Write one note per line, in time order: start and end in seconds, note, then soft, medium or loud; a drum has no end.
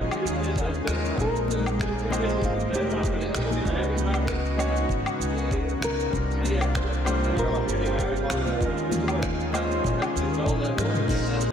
0.00 1.15 D#3 medium
0.00 0.85 G#3 medium
0.00 0.85 C#4 medium
0.00 1.15 C#4 medium
0.00 0.86 D#4 medium
0.00 0.87 F4 medium
0.00 1.15 F4 medium
0.00 1.15 G#4 medium
0.00 0.87 A#4 medium
0.00 1.20 C5 loud
0.11 low woodblock medium
0.11 shaker soft
0.25 0.81 D#2 medium
0.25 shaker medium
0.43 shaker soft
0.56 kick loud
0.56 shaker soft
0.74 shaker soft
0.85 1.10 D#2 medium
0.85 1.13 G#3 medium
0.85 1.14 C#4 medium
0.85 1.14 D#4 medium
0.85 1.15 F4 medium
0.85 1.15 A#4 medium
0.85 finger snap medium
0.85 shaker medium
1.05 shaker soft
1.15 2.35 A#1 medium
1.15 2.06 G#3 medium
1.15 3.63 G#3 medium
1.15 3.63 A#3 medium
1.15 2.06 C4 medium
1.15 2.07 D#4 medium
1.15 6.09 D#4 medium
1.15 2.08 F4 medium
1.15 kick loud
1.19 2.08 A#4 medium
1.19 1.78 A#4 loud
1.19 shaker soft
1.36 shaker soft
1.48 high conga medium
1.48 shaker medium
1.66 low woodblock medium
1.66 shaker soft
1.80 2.36 G#4 medium
1.80 finger snap medium
1.80 kick loud
1.80 shaker soft
1.98 shaker soft
2.09 2.34 G#3 medium
2.09 2.34 C4 medium
2.09 2.34 D#4 medium
2.09 2.35 F4 medium
2.09 2.35 C5 loud
2.09 high conga medium
2.09 low woodblock medium
2.13 shaker medium
2.29 shaker soft
2.37 2.43 G4 medium
2.42 2.65 G#1 medium
2.42 2.53 F4 medium
2.42 kick medium
2.42 shaker soft
2.58 high conga medium
2.58 shaker soft
2.73 3.28 F1 medium
2.73 3.32 G4 medium
2.73 shaker medium
2.90 shaker soft
3.03 kick loud
3.03 shaker soft
3.21 shaker soft
3.35 3.58 A#1 medium
3.35 4.14 G#4 medium
3.35 finger snap medium
3.35 shaker medium
3.51 high conga medium
3.51 shaker soft
3.63 4.83 C#2 loud
3.63 6.11 C#3 medium
3.63 4.54 G#3 medium
3.63 6.11 B3 medium
3.63 4.54 C#4 medium
3.63 4.55 D#4 medium
3.63 4.55 F#4 medium
3.63 6.11 F#4 medium
3.63 kick medium
3.63 shaker soft
3.68 4.56 B4 medium
3.83 shaker soft
3.97 high conga medium
3.97 shaker medium
4.14 4.55 G4 medium
4.14 low woodblock medium
4.14 shaker soft
4.27 finger snap medium
4.27 kick loud
4.27 shaker soft
4.45 shaker soft
4.56 4.81 G#3 medium
4.56 4.82 C#4 medium
4.56 4.82 D#4 medium
4.56 4.82 F#4 medium
4.56 4.83 C#5 loud
4.56 high conga medium
4.56 low woodblock medium
4.56 shaker medium
4.76 shaker soft
4.89 5.01 G#1 loud
4.89 kick medium
4.89 shaker soft
5.06 low woodblock medium
5.06 shaker soft
5.19 5.75 C#2 medium
5.19 shaker medium
5.38 shaker soft
5.51 kick medium
5.51 shaker soft
5.69 shaker soft
5.81 6.04 C#2 medium
5.81 6.76 A#4 loud
5.81 finger snap medium
5.81 shaker medium
6.00 shaker soft
6.11 7.30 C2 loud
6.11 8.58 C3 medium
6.11 7.01 G3 medium
6.11 8.58 A#3 medium
6.11 7.02 C4 medium
6.11 7.02 D4 medium
6.11 8.58 D4 medium
6.11 11.04 F4 medium
6.11 7.03 F4 medium
6.11 kick medium
6.11 shaker soft
6.16 7.04 A#4 medium
6.31 shaker soft
6.43 high conga medium
6.43 shaker medium
6.61 low woodblock medium
6.61 shaker soft
6.75 7.34 C5 loud
6.75 finger snap medium
6.75 kick loud
6.75 shaker soft
6.93 shaker soft
7.05 7.29 G3 loud
7.05 7.30 C4 medium
7.05 7.30 D4 medium
7.05 7.30 F4 medium
7.05 7.30 C5 loud
7.05 high conga medium
7.05 low woodblock medium
7.05 shaker medium
7.24 shaker soft
7.37 7.60 A#1 medium
7.37 7.87 A#4 medium
7.37 kick loud
7.37 shaker soft
7.53 high conga medium
7.53 shaker soft
7.67 8.23 G1 medium
7.67 shaker medium
7.86 8.30 G4 loud
7.86 shaker soft
7.99 kick medium
7.99 shaker soft
8.16 shaker soft
8.29 8.52 C2 medium
8.29 10.42 F4 medium
8.29 finger snap medium
8.29 shaker medium
8.46 high conga medium
8.46 shaker soft
8.59 9.78 D#2 loud
8.59 11.06 D#3 medium
8.59 9.49 G#3 medium
8.59 9.50 C#4 medium
8.59 11.06 C#4 medium
8.59 9.50 D#4 medium
8.59 9.51 F4 medium
8.59 11.06 G#4 medium
8.59 kick loud
8.59 shaker soft
8.64 9.51 A#4 medium
8.78 shaker soft
8.91 high conga medium
8.91 low conga medium
8.91 shaker medium
9.08 low woodblock medium
9.08 shaker soft
9.22 finger snap medium
9.22 kick loud
9.22 shaker soft
9.40 shaker soft
9.52 9.77 G#3 medium
9.52 9.77 C#4 medium
9.52 9.77 D#4 medium
9.52 9.78 F4 medium
9.52 9.78 C5 loud
9.52 high conga medium
9.52 low woodblock medium
9.52 shaker medium
9.71 shaker soft
9.84 9.96 A#1 medium
9.84 kick medium
9.84 shaker soft
10.02 low woodblock medium
10.02 shaker soft
10.15 10.45 D#2 medium
10.15 shaker medium
10.34 shaker soft
10.46 10.69 A#1 medium
10.46 kick medium
10.46 shaker soft
10.65 shaker soft
10.76 11.00 G#2 medium
10.76 11.04 G#3 medium
10.76 11.04 C#4 medium
10.76 11.05 D#4 medium
10.76 11.05 F4 medium
10.76 11.05 A#4 medium
10.76 finger snap medium
10.76 high tom medium
10.76 shaker medium
10.94 mid tom medium
10.94 shaker soft
11.06 11.51 A#1 medium
11.06 11.51 G#3 medium
11.06 11.51 A#3 medium
11.06 11.51 C4 medium
11.06 11.26 D#4 medium
11.06 11.51 D#4 medium
11.06 11.51 F4 medium
11.06 kick loud
11.06 crash loud
11.10 11.51 A#4 medium
11.10 shaker soft
11.26 shaker soft
11.41 shaker medium